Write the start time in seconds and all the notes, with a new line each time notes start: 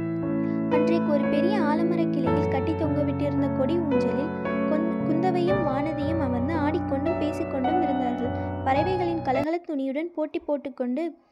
Already playing: A2 E3 E5
0.22 A3 C#4
0.71 A3 B4
1.23 A3 C#4 C#5
1.77 E3
2.26 F#2 A4
2.83 C#3
3.38 A3 C#4
3.91 F#3 B4
4.45 A3 C#4 C#5
5.00 C#3
5.48 B1 D5
6.02 F#2
6.54 B3 D4
7.07 F#3 E5
7.64 B3 D4 F#5
8.24 F#2
8.75 B1 G#5
9.35 B2 E5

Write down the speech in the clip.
அன்றைக்கு ஒரு பெரிய ஆலமரக் கிளையில் கட்டி தொங்கவிட்டிருந்த கொடி ஊஞ்சலில் கொந் குந்தவையும் வானதியும் அமர்ந்து ஆடிக்கொண்டும் பேசிக்கொண்டும் இருந்தார்கள். பறவைகளின் கலகலத் துணியுடன் போட்டி போட்டுக்கொண்டு